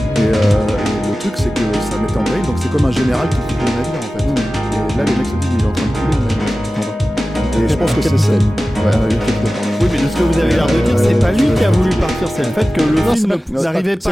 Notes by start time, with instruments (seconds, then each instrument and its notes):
Already playing: felt piano G#3 D#4 A#4 B4 C#5 F#5, ambient pad B3 C#4 G#4, harp D#4 G#4 A#4 C#5
0.00 detuned saw bass C#2, harp D#5
0.16 harp F#4, snare, closed hi-hat
0.25 kick
0.33 detuned saw bass G#2, harp B4, snare, closed hi-hat, open hi-hat
0.42 snare
0.50 detuned saw bass F1, felt piano F3 D#4 G#4 A#4 G5, kick, closed hi-hat
0.60 closed hi-hat
0.68 kick, snare, closed hi-hat
0.75 felt piano F3 D#4 G#4 A#4, snare
0.79 felt piano G5
0.86 harp D#4, snare, closed hi-hat
1.04 closed hi-hat
1.12 snare
1.20 harp D#4, closed hi-hat
1.39 detuned saw bass F1, harp G#4, kick, closed hi-hat
1.56 detuned saw bass F1, harp G4, snare, closed hi-hat
1.73 detuned saw bass G#1, felt piano F3 D#4 G#4 A#4 G5, snare, closed hi-hat, open hi-hat
1.83 closed hi-hat
1.90 felt piano F3 D#4 G#4 A#4 G5, closed hi-hat
2.08 kick, closed hi-hat
2.16 felt piano F3 G#3 D#4 A#4
2.20 felt piano G5
2.26 harp C5, snare, closed hi-hat
2.44 detuned saw bass F2, closed hi-hat
2.61 harp G4, closed hi-hat
2.71 closed hi-hat
2.78 kick, closed hi-hat
2.88 detuned saw bass D#1
2.96 harp G4, snare, closed hi-hat
3.05 kick
3.13 detuned saw bass F2, felt piano F3 D#4 G#4 A#4 G5, harp F4, snare, closed hi-hat, open hi-hat
3.31 detuned saw bass F1, felt piano F3 D#4 G#4 A#4 G5, kick, closed hi-hat
3.41 closed hi-hat
3.49 kick, snare, closed hi-hat
3.56 felt piano F3 D#4 G#4 A#4 G5, snare
3.67 harp D#4, snare, closed hi-hat
3.84 closed hi-hat
3.93 snare
4.02 harp D#4, closed hi-hat
4.19 detuned saw bass F1, harp G#4, kick, closed hi-hat
4.36 detuned saw bass F1, harp G4, snare, closed hi-hat
4.53 detuned saw bass G#1, felt piano F3 D#4 G#4 A#4 G5, snare, closed hi-hat, open hi-hat
4.63 closed hi-hat
4.71 felt piano F3 D#4 G#4 A#4 G5, closed hi-hat
4.89 kick, snare, closed hi-hat
4.96 felt piano F3 G#3 D#4 A#4 G5
5.07 harp C5, snare, closed hi-hat
5.16 snare
5.24 detuned saw bass F2, closed hi-hat
5.42 harp G4, closed hi-hat
5.50 closed hi-hat
5.59 detuned saw bass F2, harp G#4, kick, closed hi-hat
5.77 detuned saw bass C2, harp A#4, snare, closed hi-hat
5.86 kick
5.94 felt piano F3 D#4 G#4 A#4 G5, harp G4, snare, closed hi-hat, open hi-hat
6.11 detuned saw bass G#1, felt piano G#3 D#4 A#4 B4 C#5 F#5, kick, closed hi-hat
6.21 closed hi-hat
6.29 kick, snare, closed hi-hat
6.37 felt piano G#3 B3 D#4 A#4 C#5, snare
6.41 felt piano F#5
6.46 harp D#4, snare, closed hi-hat
6.64 closed hi-hat
6.74 snare
6.82 harp D#4, closed hi-hat
7.00 detuned saw bass G#1, harp A#4, kick, closed hi-hat
7.17 detuned saw bass G#1, harp G#4, snare, closed hi-hat
7.34 detuned saw bass B1, felt piano G#3 D#4 A#4 B4 C#5 F#5, snare, closed hi-hat, open hi-hat
7.43 closed hi-hat
7.52 felt piano G#3 D#4 A#4 B4 C#5 F#5, closed hi-hat
7.70 kick, closed hi-hat
7.77 felt piano G#3 D#4 A#4 B4 C#5
7.81 felt piano F#5
7.87 harp C#5, snare, closed hi-hat
8.05 detuned saw bass G#2, closed hi-hat
8.22 harp G#4, closed hi-hat
8.32 closed hi-hat
8.40 kick, closed hi-hat
8.49 detuned saw bass F#1
8.58 harp G#4, snare, closed hi-hat
8.67 kick
8.74 detuned saw bass G#2, felt piano G#3 D#4 A#4 B4 C#5 F#5, harp F#4, snare, closed hi-hat, open hi-hat
8.92 detuned saw bass G#1, felt piano G#3 D#4 A#4 B4 C#5 F#5, kick, closed hi-hat
9.01 closed hi-hat
9.10 kick, snare, closed hi-hat
9.17 felt piano G#3 B3 D#4 A#4 C#5 F#5, snare
9.27 harp D#4, snare, closed hi-hat
9.45 snare, closed hi-hat
9.54 snare, closed hi-hat
9.62 harp D#4, snare, closed hi-hat
9.72 closed hi-hat
9.80 detuned saw bass G#1, harp A#4, kick, snare, closed hi-hat
9.89 snare, closed hi-hat
9.98 detuned saw bass G#1, harp G#4, snare, closed hi-hat
10.15 detuned saw bass B1, felt piano G#3 D#4 A#4 B4 C#5 F#5, snare, closed hi-hat, open hi-hat
10.24 closed hi-hat
10.32 felt piano G#3 D#4 A#4 B4 C#5 F#5, closed hi-hat
10.51 kick, snare, closed hi-hat
10.58 felt piano G#3 D#4 A#4 B4 C#5 F#5
10.68 harp C#5, snare, closed hi-hat
10.77 snare
10.86 detuned saw bass G#2, closed hi-hat
11.03 harp G#4, closed hi-hat
11.13 closed hi-hat
11.21 detuned saw bass C#2, harp D#5, kick, closed hi-hat
11.38 harp F#4, snare, closed hi-hat
11.47 kick, snare
11.55 detuned saw bass G#2, felt piano G#3 D#4 A#4 B4 C#5 F#5, harp B4, snare, closed hi-hat, open hi-hat
11.73 detuned saw bass F1, felt piano F3 D#4 G#4 A#4 G5, kick, closed hi-hat
11.82 closed hi-hat
11.91 kick, snare, closed hi-hat
11.98 felt piano F3 D#4 G#4 A#4, snare
12.02 felt piano G5
12.09 harp D#4, snare, closed hi-hat
12.26 closed hi-hat
12.35 snare
12.44 harp D#4, closed hi-hat
12.61 detuned saw bass F1, harp G#4, kick, closed hi-hat
12.79 detuned saw bass F1, harp G4, snare, closed hi-hat
12.96 detuned saw bass G#1, felt piano F3 D#4 G#4 A#4 G5, snare, closed hi-hat, open hi-hat
13.05 closed hi-hat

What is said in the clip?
Et, euh, et le truc, c'est que ça mettait en péril, donc c'est comme un général qui quitte le navire en fait. Hmm. Et là, les mecs se disent, mais il est en train de couler le navire si tu t'en vas. Et je pense un que c'est ça. capitaine. Ouais, euh, capitaine, pardon. Oui, mais de ce que vous avez l'air de euh, dire, c'est euh, pas lui qui a voulu partir, c'est le fait que le film n'arrivait pas.